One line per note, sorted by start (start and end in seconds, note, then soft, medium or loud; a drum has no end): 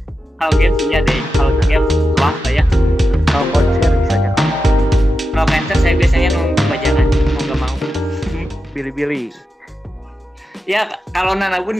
0.51 0.75 F1 loud
0.51 1.01 D#4 medium
0.51 1.01 G4 medium
0.51 1.01 G#4 medium
0.51 1.01 A#4 medium
0.51 kick loud
0.51 closed hi-hat medium
0.79 closed hi-hat medium
0.93 1.17 F1 medium
1.07 snare loud
1.07 clap medium
1.07 closed hi-hat medium
1.34 1.64 C2 medium
1.34 1.59 D#4 medium
1.34 1.59 G4 medium
1.34 1.59 G#4 medium
1.34 1.59 A#4 medium
1.34 kick medium
1.34 closed hi-hat medium
1.62 1.86 A#1 loud
1.62 kick loud
1.62 closed hi-hat medium
1.75 2.33 D#4 medium
1.75 2.33 G4 medium
1.75 2.33 G#4 medium
1.75 2.33 A#4 medium
1.90 2.13 D#2 medium
1.90 closed hi-hat medium
2.17 2.29 F2 loud
2.17 snare medium
2.17 clap medium
2.17 closed hi-hat medium
2.45 2.56 A#1 medium
2.45 closed hi-hat medium
2.58 2.70 D2 medium
2.58 kick medium
2.72 2.96 D#2 loud
2.72 3.13 C4 medium
2.72 3.13 F4 medium
2.72 3.13 G4 medium
2.72 3.13 A#4 medium
2.72 kick loud
2.72 closed hi-hat medium
2.99 kick loud
2.99 closed hi-hat medium
3.13 3.37 D#2 medium
3.27 snare loud
3.27 clap loud
3.27 closed hi-hat medium
3.40 3.49 C4 medium
3.40 3.49 F4 medium
3.40 3.49 G4 medium
3.40 3.49 C5 medium
3.54 3.78 F2 medium
3.54 4.20 C4 medium
3.54 4.20 F4 medium
3.54 4.20 G4 medium
3.54 4.21 A#4 medium
3.54 3.67 D#5 medium
3.54 kick medium
3.54 closed hi-hat medium
3.68 3.81 F5 medium
3.82 4.06 D#2 loud
3.82 4.08 F5 medium
3.82 kick loud
3.82 closed hi-hat medium
4.10 4.33 G2 medium
4.10 4.36 D5 medium
4.10 4.36 F5 medium
4.10 4.35 G5 medium
4.10 closed hi-hat medium
4.37 4.49 D#3 loud
4.37 4.50 G5 medium
4.37 4.63 A#5 medium
4.37 snare loud
4.37 clap medium
4.37 closed hi-hat medium
4.51 4.77 D#5 medium
4.51 4.77 G5 medium
4.64 4.76 G#1 loud
4.64 5.52 C4 medium
4.64 5.53 D#4 medium
4.64 5.53 G4 medium
4.64 5.53 A#4 medium
4.64 4.90 A#5 medium
4.64 kick medium
4.64 closed hi-hat medium
4.78 4.90 G1 medium
4.92 5.16 G#1 loud
4.92 kick loud
4.92 closed hi-hat medium
5.19 closed hi-hat medium
5.33 5.57 G#1 medium
5.47 snare loud
5.47 clap medium
5.47 closed hi-hat medium
5.74 5.98 D#2 medium
5.74 5.99 C4 medium
5.74 5.99 D#4 medium
5.74 6.00 G4 medium
5.74 6.00 A#4 medium
5.74 kick medium
5.74 closed hi-hat medium
6.02 6.31 C2 loud
6.02 kick loud
6.02 closed hi-hat medium
6.16 6.73 C4 medium
6.16 6.74 D#4 medium
6.16 6.74 G4 medium
6.16 6.30 C5 medium
6.30 6.53 D#2 medium
6.30 6.43 A#4 medium
6.30 6.43 D5 medium
6.30 closed hi-hat medium
6.44 6.57 C5 medium
6.44 6.57 D#5 medium
6.57 6.69 G#2 loud
6.57 6.70 F5 medium
6.57 snare loud
6.57 clap medium
6.57 closed hi-hat medium
6.71 6.98 D#5 medium
6.71 6.97 G5 medium
6.85 6.97 C2 loud
6.85 7.62 D4 medium
6.85 7.62 D#4 medium
6.85 7.62 G4 medium
6.85 7.62 A#4 loud
6.85 closed hi-hat medium
6.99 7.10 A#1 medium
6.99 kick medium
7.12 7.36 C2 loud
7.12 kick loud
7.12 snare medium
7.12 closed hi-hat medium
7.27 snare soft
7.39 snare medium
7.39 closed hi-hat medium
7.54 7.77 C2 loud
7.54 snare medium
7.68 closed hi-hat medium
7.81 7.89 D4 medium
7.81 7.90 D#4 medium
7.81 7.90 G4 medium
7.81 7.90 A#4 medium
7.81 snare medium
7.94 8.19 F2 medium
7.94 8.61 D4 medium
7.94 8.61 D#4 medium
7.94 8.61 G4 medium
7.94 8.61 A#4 medium
7.94 closed hi-hat medium
8.23 8.46 D#2 medium
8.23 kick loud
8.23 snare medium
8.23 closed hi-hat medium
8.50 8.74 G2 medium
8.50 8.76 A#5 medium
8.50 closed hi-hat medium
8.65 snare medium
8.78 8.89 C3 loud
8.78 9.03 G5 medium
8.78 closed hi-hat medium
9.05 9.17 F2 medium
9.05 9.31 D5 medium
9.05 snare loud
9.05 open hi-hat medium
9.19 9.31 A#1 medium
9.19 snare medium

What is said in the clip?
kalau game sih ya deh. Kalau Nah. game jelas lah ya. kalau konser misalnya kalau Kalau cancer saya biasanya nunggu bajakannya, mau nggak mau. Bilibili. Ya kalau Nanabun